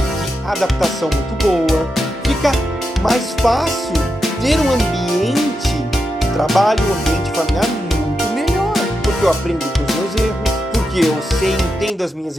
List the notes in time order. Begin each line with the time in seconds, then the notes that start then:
Already playing: C4
0.00 C3 G3 E4 G4 A#4 E5
0.13 G1
0.27 C2, closed hi-hat
0.55 C4 E4 G4 A#4 E5, closed hi-hat
0.70 C3, kick
0.83 C4 E4 G4 A#4 E5, snare, clap, closed hi-hat, tambourine
1.11 C2 C4 E4 G4 A#4 E5, kick, closed hi-hat
1.39 C4 E4 G4 A#4 E5, kick, closed hi-hat
1.68 C2 G3 C4 E4 G4 A#4 D5, kick, closed hi-hat
1.96 C3 G3 C4 E4 G4 A#4 E5, snare, clap, closed hi-hat, tambourine
2.25 C2 G3 C4 E4 G4 A#4 C5, kick, open hi-hat
2.40 C2
2.53 F1 C4 E4 F4 A4 E5, kick, closed hi-hat
2.81 C4 E4 F4 A4 E5, closed hi-hat
2.96 F2, kick
3.09 C4 E4 F4 A4 E5, snare, clap, closed hi-hat, tambourine
3.38 F1 C4 E4 F4 A4 E5, kick, closed hi-hat
3.66 C4 E4 F4 A4 E5, closed hi-hat
3.94 G1 F3 C4 E4 F4 A4 E5, kick, closed hi-hat
4.23 F3 C4 E4 F4 A4 E5, snare, clap, closed hi-hat, tambourine
4.38 A1
4.51 G1 F3 C4 E4 F4 A4 E5, kick, open hi-hat
4.66 F1
4.79 A#1 A#2 D4 F4 G4 A#4 F5, kick, closed hi-hat
5.08 D4 F4 G4 A#4 D5, closed hi-hat
5.22 A#2
5.36 D4 F4 G4 A#4 F5, snare, clap, closed hi-hat, tambourine
5.65 A#2 D4 F4 G4 A#4 F5, kick, closed hi-hat
5.93 D4 F4 G4 A#4 F5, kick, closed hi-hat
6.21 A#1 D3 A#3 D4 F4 G4 A#4 E5, kick, closed hi-hat
6.49 A#2 D3 A#3 D4 F4 G4 A#4 F5, snare, clap, closed hi-hat, tambourine
6.77 A#1 D3 A#3 D4 F4 G4 A#4 F5, kick, open hi-hat
6.93 D2
7.06 G1 G2 D4 F4 G4 A#4 F5, kick, closed hi-hat
7.34 D4 F4 G4 A#4 F5, closed hi-hat
7.49 G2, kick
7.62 D4 F4 G4 A#4 F5, snare, clap, closed hi-hat, tambourine
7.90 G1 D4 F4 G4 A#4 F5, kick, closed hi-hat
8.19 D4 F4 G4 A#4 F5, closed hi-hat
8.47 A1 G3 D4 F4 G4 A#4 F5, kick, closed hi-hat
8.75 G3 D4 F4 G4 A#4 F5, snare, clap, closed hi-hat, tambourine
8.90 A#1
9.04 C2 C3 G3 C4 E4 G4 A#4 E5, kick, open hi-hat
9.18 G1
9.32 C2, closed hi-hat
9.60 C4 E4 G4 A#4 E5, closed hi-hat
9.75 C3, kick
9.89 C4 E4 G4 A#4 C5, snare, clap, closed hi-hat, tambourine
10.17 C2 C4 E4 G4 A#4 E5, kick, closed hi-hat
10.45 C4 E4 G4 A#4 E5, kick, closed hi-hat
10.74 C2 G3 E4 A#4, kick, closed hi-hat
11.02 C3 G3 E4 A#4, snare, clap, closed hi-hat, tambourine
11.17 D5 A#5
11.31 C2 G3 E4 A#4 G5, kick, open hi-hat
11.45 C2 G4 E5
11.59 F1 C4 E4 F4 A4 E5, kick, closed hi-hat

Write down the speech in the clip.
de adaptação muito boa, fica mais fácil ter um ambiente de trabalho, um ambiente familiar muito melhor, porque eu aprendo com os meus erros, porque eu sei entendo as minhas